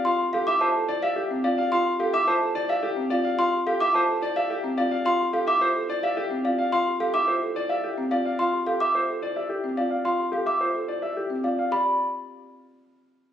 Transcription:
X:1
M:3/4
L:1/16
Q:1/4=108
K:C
V:1 name="Celesta"
c' z f d' a z2 f z2 f z | c' z f d' a z2 f z2 f z | c' z f d' a z2 f z2 f z | c' z f d' z3 f z2 f z |
c' z f d' z3 f z2 f z | c' z f d' z6 f z | c' z f d' z6 f z | b2 z8 z2 |]
V:2 name="Grand piano"
f z G e c z d e G z d f | f z G e c z d e G z d f | f z G e c z d e G z d f | f z G e c z d e G z d f |
f z G e c z d e G z d f | f z G e c z d e G z d f | f z G e c z d e G z d f | d2 z8 z2 |]
V:3 name="Marimba"
F G A E F A E G E C F G | F G A E F A E G E C F G | F G A E F A E G E C F G | F G A E F A E G E C F z |
F G A E F A E G E C F z | F G A z F A E G E C F z | F G A z F A E G E C F z | G2 z8 z2 |]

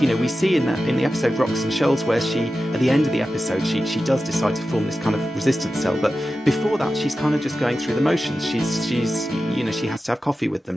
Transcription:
X:1
M:4/4
L:1/8
Q:"Swing" 1/4=168
K:A
V:1 name="Steel-string acoustic guitar"
[A,,E,A,CE] [A,CE] [E,A,CE] [A,CE] [A,,E,A,CE] [A,CE] [E,A,CE] [A,CE] | [A,,E,A,CE] [A,CE] [E,A,CE] [A,CE] [A,,E,A,CE] [A,CE] [E,A,CE] [A,CE] | [A,,E,A,CE] [A,CE] [E,A,CE] [A,CE] [A,,E,A,CE] [A,CE] [E,A,CE] [A,CE] | [A,,E,A,CE] [A,CE] [E,A,CE] [A,CE] [A,,E,A,CE] [A,CE] [E,A,CE] [A,CE] |
[D,A,DF] [A,DF] [D,A,DF] [A,DF] [D,A,DF] [A,DF] [D,A,DF] [A,DF] | [D,A,DF] [A,DF] [D,A,DF] [A,DF] [D,A,DF] [A,DF] [D,A,DF] [A,DF] | [A,,E,A,CE] [A,CE] [E,A,CE] [A,CE] [A,,E,A,CE] [A,CE] [E,A,CE] [A,CE] |]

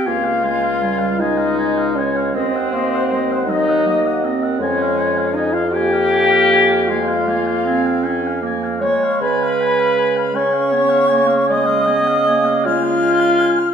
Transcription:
X:1
M:12/8
L:1/16
Q:3/8=52
K:Dblyd
V:1 name="Oboe"
a f a f a f a f a f a f e _g e g e g e g e g e g | a f a f a f a f a f a f a f a f a f a f a f a f | a f a f a f a f a f a f a f a f a f a f a f a f |]
V:2 name="Flute"
f6 e4 d2 c6 e4- e z | d4 e f g6 f8 z2 d'2 | _c'6 d'6 e'6 f'6 |]
V:3 name="French horn"
F6 E4 D2 C6 E4- E z | D4 E F G6 F8 z2 d2 | _c6 d6 e6 F6 |]
V:4 name="Clarinet"
B,2 A,2 G,2 A,6 C2 B,2 A,2 _G,2 B,2 C2 | A,4 z2 B,6 A,2 B,2 C2 D2 B,2 A,2- | A,6 D2 _C2 B,2 A,2 C2 B,2 A,4 z2 |]
V:5 name="Bassoon" clef=bass
D,,12 E,,12 | F,,16- F,,6 z2 | D,24 |]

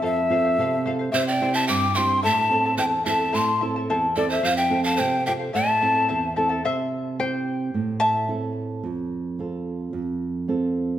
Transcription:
X:1
M:2/4
L:1/16
Q:1/4=109
K:Am
V:1 name="Quena"
e8 | e g2 a d'2 c'2 | a4 g2 a2 | c'2 z4 d e |
f g2 a g2 g2 | a6 z2 | z8 | z8 |
z8 | z8 |]
V:2 name="Pan flute"
z8 | c d2 e g2 g2 | e4 c2 e2 | a2 z4 A c |
c e2 f c2 e2 | e6 z2 | z8 | z8 |
z8 | z8 |]
V:3 name="Charango"
[Acf]2 [Acf] [cf] [Acf]2 [Acf] [cf] | [EGceg]2 [Eceg] [Ecg] [EGceg]2 [Eceg] [Ecg] | [EAcea]2 [EAea] [EAa] [EAcea]2 [EAea] [EAa] | [EAcea]2 [EAea] [EAa] [EAcea]2 [EAea] [EAa] |
[Acf]2 [Acf] [cf] [Acf]2 [Acf] [cf] | [EAcea]2 [EAea] [EAa] [EAcea]2 [EAea] [EAa] | [ce]4 [cg]4- | [cg]2 [ea]4 z2 |
z8 | z8 |]
V:4 name="Nylon-string guitar"
F,,2 [CFA]2 C,2 [CFA]2 | C,2 [CEG]2 G,,2 [CEG]2 | A,,2 [CEA]2 E,,2 [CEA]2 | A,,2 [CEA]2 E,,2 [CEA]2 |
F,,2 [CFA]2 C,2 [CFA]2 | A,,2 [CEA]2 E,,2 [CEA]2 | C,4 [CEG]4 | A,,4 [CEA]4 |
F,,4 [CFA]4 | F,,4 [CFA]4 |]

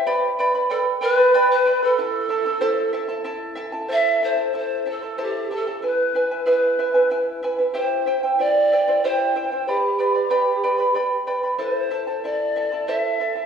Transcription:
X:1
M:3/4
L:1/16
Q:1/4=94
K:Am
V:1 name="Charango"
[GBdgb]2 [Bdgb] [Bdb] [Bdgb]2 [Bdgb] [Bdb] [GBdgb]2 [Bdgb] [Bdb] | [EAea]2 [EAea] [EAa] [EAcea]2 [EAea] [EAa] [EAea]2 [EAea] [EAa] | [EAcea]2 [EAea] [EAa] [EAea]2 [EAea] [EAa] [EAcea]2 [EAea] [EAa] | [EBe^g]2 [EBeg] [EBg] [E^GBeg]2 [EBeg] [EBg] [EBeg]2 [EBeg] [EBg] |
[EGceg]2 [Eceg] [Ecg] [Eceg]2 [Eceg] [Ecg] [EGceg]2 [Eceg] [Ecg] | [Bdgb]2 [Bdgb] [Bdb] [GBdgb]2 [Bdgb] [Bdb] [Bdgb]2 [Bdgb] [Bdb] | [EAcea]2 [EAea] [EAa] [EAea]2 [EAea] [EAa] [EAcea]2 [EAea] [EAa] |]
V:2 name="Pan flute"
z4 A2 B3 B2 A- | A8- A2 z2 | e2 c2 c2 A2 G2 A2 | B4 B6 z2 |
c4 d4 c4 | G8- G2 z2 | c4 d4 e4 |]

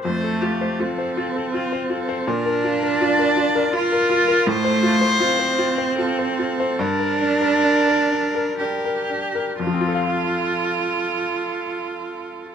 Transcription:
X:1
M:3/4
L:1/16
Q:1/4=78
K:F
V:1 name="Viola"
c2 G2 A4 F2 A2 | B4 d4 B4 | c8 A4 | B8 B2 z2 |
A12 |]
V:2 name="Upright piano"
F,, A F c F c F A F c F c | B,, B F B F B F B F B F B | A,, c F c F c F c F c F c | G,, B D B D B D B D B D B |
[F,,F,CFAf]12 |]
V:3 name="Cello"
A,4 C8 | D8 F4 | A,4 C8 | D8 G4 |
F12 |]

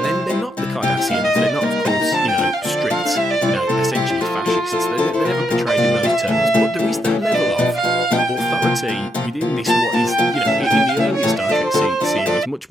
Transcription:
X:1
M:4/4
L:1/8
Q:"Swing" 1/4=231
K:Cmix
V:1 name="Violin"
c2 z4 g2 | f _e2 d B2 b2 | a g2 f d2 f2 | e d2 c A2 G2 |
F6- F c | B2 z d3 e2 | e4 z3 e | d2 z f3 g2 |
g4 z4 | z2 a b a g2 f | e g2 f e ^c2 e | d c3 d e d e |]
V:2 name="Steel-string acoustic guitar"
[C,G,CEG] z [C,G,CEG] z [C,G,CEG] z [C,G,CEG] [CEG] | [C,G,B,_EG] z [C,G,B,EG] z [C,G,B,EG] z [C,G,B,EG] [B,EG] | [D,F,CDA] z [D,F,CDA] z [D,F,CDA] z [D,F,CDA] [CDA] | [C,G,CEG] z [C,G,CEG] z [C,G,CEG] z [C,G,CEG] [CEG] |
[F,CEA] z [F,CEA] z [F,CEA] z [F,CEA] [CEA] | [C,F,B,FG] z [C,F,B,FG] z [C,F,B,FG] z [C,F,B,FG] z | [A,,^C,E,A,^CG] z [A,,C,E,A,CG] z [A,,C,E,A,CG] z [A,,C,E,A,CG] z | [=B,,F,=B,DG=B] z [B,,F,B,DGB] z [B,,F,B,DGB] z [B,,F,B,DGB] z |
[C,F,B,FG] z [C,F,B,FG] z [C,F,B,FG] z [C,F,B,FG] z | [C,F,B,FG] z [C,F,B,FG] z [C,F,B,FG] z [C,F,B,FG] z | [A,,^C,E,A,^CG] z [A,,C,E,A,CG] z [A,,C,E,A,CG] z [A,,C,E,A,CG] z | [D,F,CDA] z [D,F,CDA] z [D,F,CDA] z [D,F,CDA] z |]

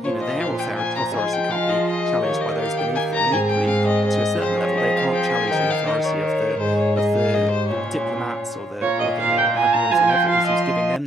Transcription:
X:1
M:3/4
L:1/8
Q:1/4=165
K:Bbdor
V:1 name="Violin"
d e f g a b | a g f e e2 | d e f g a b | a g f e e2 |
c d e f g a | g f e d d2 | c d e f e c | d4- d z |
b2 b4 | c'2 c'4 |]
V:2 name="Viola"
F2 F4 | F2 F4 | G6 | A4 A2 |
A6 | B2 B4 | A2 A2 A G | F4- F z |
d e f g a b | a g f e e2 |]
V:3 name="Bassoon"
F,2 F,4 | A,2 A,4 | B,6 | C4 C2 |
C6 | E2 E3 z | E2 E2 E2 | D4- D z |
F2 F4 | F2 F4 |]
V:4 name="Cello" clef=bass
B,,6 | F,6 | E,6 | A,,6 |
F,6 | E,6 | A,,6 | B,,4- B,, z |
B,,6 | F,6 |]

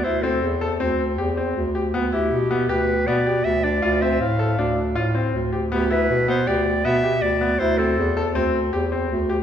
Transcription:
X:1
M:5/4
L:1/8
Q:1/4=159
K:Ephr
V:1 name="Clarinet"
c A2 z6 z | z G3 B2 d2 e d- | d e f3 z4 z | G B2 c d2 e2 d2 |
c A2 z6 z |]
V:2 name="Grand piano"
E C2 A C2 G C2 G | B, E2 B, G2 B, G2 D | F C2 A D2 F C2 G | B, E2 B, G2 B, G2 B, |
E C2 A C2 G C2 G |]
V:3 name="Bass clarinet" clef=bass
D,,2 E,,2 D,,2 E,,2 D,,2 | D,,2 B,,2 D,,2 B,,2 D,,2 | D,,2 A,,2 D,,2 A,,2 D,,2 | D,,2 B,,2 D,,2 B,,2 D,,2 |
D,,2 E,,2 D,,2 E,,2 D,,2 |]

